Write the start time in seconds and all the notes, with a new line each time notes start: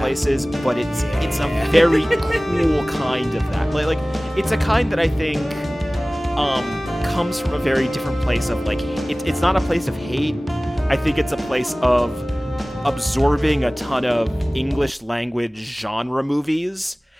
Already playing: F3 A3 C4 D4 A4 C5 F5 D6
0.09 muted conga
0.21 D2 F3 A3 C4 D4, kick, closed hi-hat
0.38 D3, high conga
0.52 D4, snare, closed hi-hat, muted conga
0.67 muted conga, high conga
0.82 A#1, closed hi-hat, low conga
0.98 kick, closed hi-hat, high conga
1.12 C2 A2 D#3 G3 A3 D4 D#4 F4 A4 D5, kick, closed hi-hat, muted conga
1.31 snare
1.43 kick, closed hi-hat
1.58 G4, high conga
1.73 snare, closed hi-hat
1.90 closed hi-hat
2.01 D2 A2 D#3 G3 A3 D4 D#4 A4, closed hi-hat, high conga, low conga
2.20 kick
2.33 G4, muted fingered electric bass stroke, closed hi-hat, muted conga
2.49 G1, muted conga
2.62 D#3 G3 A3 D4, kick, closed hi-hat
2.80 high conga
2.93 G4, snare, closed hi-hat, muted conga
3.09 high conga
3.24 A#1, closed hi-hat, low conga
3.40 kick, closed hi-hat, high conga
3.48 D#3 D4
3.53 C2 A2 D#3 G3 A3 C4 D#4, kick, closed hi-hat, muted conga
3.61 D5
3.71 snare, muted conga
3.83 C4, closed hi-hat
4.00 high conga
4.14 snare, closed hi-hat
4.30 closed hi-hat
4.43 D#2 A2 D3 D#3 G3 A3 D4 D#4, closed hi-hat, high conga, low conga
4.50 D#3
4.60 kick
4.74 kick, closed hi-hat, muted conga
4.90 muted conga
5.03 C2 D#3 G3 A3 D4, kick, closed hi-hat
5.20 C3, high conga
5.34 D4, snare, closed hi-hat
5.50 muted conga, high conga
5.63 D2 F3 A3 C4 D4 C5 F5 D6, closed hi-hat, low conga
5.80 kick, closed hi-hat, high conga
5.94 D3 F3 C4 F4, kick, closed hi-hat
6.11 snare, muted conga
6.24 kick, closed hi-hat
6.41 G4, high conga
6.55 muted fingered electric bass stroke, snare, closed hi-hat
6.71 A1, closed hi-hat, muted conga
6.84 D3 F3 A3 C4 D4 F4, closed hi-hat, high conga, low conga
7.02 kick
7.16 C4, closed hi-hat
7.32 muted conga
7.44 D2 F3 A3 C4 D4, kick, closed hi-hat
7.62 D3, high conga
7.75 snare, closed hi-hat, muted conga
7.92 high conga
8.06 C2, closed hi-hat, low conga
8.22 kick, closed hi-hat, high conga
8.35 D2 D3 F3 A3 C4 D4 F4, kick, closed hi-hat, muted conga
8.54 muted conga
8.66 kick, closed hi-hat
8.83 high conga
8.96 snare, closed hi-hat, muted conga
9.13 closed hi-hat, muted conga
9.26 F2 D3 F3 A3 C4 D4 F4, closed hi-hat, high conga, low conga
9.43 kick
9.58 kick, snare
9.73 muted fingered electric bass stroke, muted conga
9.86 D2 F3 A3 C4 D4, high tom
10.04 high conga
10.17 mid tom
10.34 high conga
10.47 A#1 F4, floor tom, low conga
10.63 floor tom, high conga
10.76 C2 G3 A3 D#4 D5, kick, closed hi-hat, muted conga
10.95 muted conga
11.07 F4, kick, closed hi-hat
11.23 G3 A3 D4 D#4, muted fingered electric bass stroke, high conga
11.38 snare, closed hi-hat
11.54 closed hi-hat
11.66 G3 A3 D4 D#4, muted fingered electric bass stroke, closed hi-hat, high conga, low conga
11.83 D2 G3 A3 D4 D#4, kick
11.98 C4, closed hi-hat, muted conga, low conga
12.15 muted conga
12.29 muted fingered electric bass stroke, kick, closed hi-hat
12.45 C2, high conga
12.58 muted fingered electric bass stroke, snare, closed hi-hat
12.75 A#1, muted conga, high conga
12.88 C4, closed hi-hat, low conga
13.05 A#1, kick, closed hi-hat
13.19 C2 A3, kick, closed hi-hat, muted conga
13.36 snare, muted conga
13.49 closed hi-hat
13.64 G3 A3 D4 D#4, high conga
13.80 snare, closed hi-hat
13.96 closed hi-hat
14.08 G3 A3 D4 D#4, muted fingered electric bass stroke, closed hi-hat, high conga, low conga
14.25 D#2 G3 A3 D4 D#4, kick
14.40 kick, closed hi-hat, muted conga, low conga
14.57 muted conga
14.69 G3 A3 D4 D#4, muted fingered electric bass stroke, kick, closed hi-hat